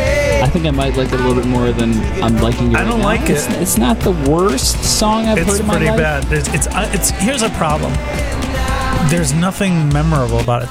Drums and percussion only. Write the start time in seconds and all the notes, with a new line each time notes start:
0.07 kick, closed hi-hat, ride
0.31 kick, closed hi-hat, ride
0.45 closed hi-hat
0.56 snare, closed hi-hat, ride
0.70 kick
0.81 kick, closed hi-hat, ride, high conga
0.94 closed hi-hat, ride
1.06 snare, closed hi-hat, ride
1.19 snare, ride
1.30 snare, closed hi-hat, ride, low conga
1.43 snare, closed hi-hat, ride
1.55 snare, closed hi-hat, ride
1.67 low conga
1.79 snare, closed hi-hat, ride, high conga
1.93 closed hi-hat
2.03 kick, closed hi-hat, ride
2.28 kick, closed hi-hat, ride
2.42 closed hi-hat
2.53 snare, clap, closed hi-hat, ride
2.66 kick
2.78 closed hi-hat, ride, high conga
2.91 closed hi-hat
3.03 closed hi-hat, ride
3.15 kick
3.26 closed hi-hat, ride, low conga
3.40 closed hi-hat
3.51 snare, clap, closed hi-hat, ride
3.64 low conga
3.76 kick, closed hi-hat, ride, high conga
3.90 closed hi-hat
4.01 kick, closed hi-hat, ride
4.25 kick, closed hi-hat, ride
4.39 closed hi-hat
4.50 snare, clap, closed hi-hat, ride
4.62 kick
4.75 kick, closed hi-hat, ride, high conga
4.88 closed hi-hat, ride
4.99 closed hi-hat, ride
5.13 ride
5.24 snare, closed hi-hat, ride, low conga
5.37 snare, closed hi-hat
5.48 clap, closed hi-hat, ride
5.61 low conga
5.73 closed hi-hat, ride, high conga
5.86 closed hi-hat
5.98 kick, closed hi-hat, ride
6.22 kick, closed hi-hat, ride
6.36 closed hi-hat
6.47 snare, clap, closed hi-hat, ride
6.60 kick
6.71 closed hi-hat, ride, high conga
6.85 closed hi-hat
6.96 closed hi-hat, ride
7.09 kick
7.20 closed hi-hat, ride, low conga
7.34 closed hi-hat
7.45 snare, clap, closed hi-hat, ride
7.57 low conga
7.70 snare, closed hi-hat, ride, high conga
7.76 snare, ride
7.83 snare, closed hi-hat, ride
7.88 snare, ride
7.94 kick, closed hi-hat, ride
8.19 kick, closed hi-hat, ride
8.32 closed hi-hat, high conga
8.43 snare, clap, closed hi-hat, ride
8.56 kick
8.68 kick, closed hi-hat, ride, high conga
8.81 closed hi-hat, ride
8.93 snare, closed hi-hat, ride
9.00 snare, ride
9.06 snare, ride
9.11 snare, ride
9.17 snare, closed hi-hat, ride, low conga
9.31 snare, closed hi-hat
9.91 kick, closed hi-hat, ride
10.15 kick, closed hi-hat, ride, high bongo, low conga
10.29 closed hi-hat
10.40 snare, clap, closed hi-hat, ride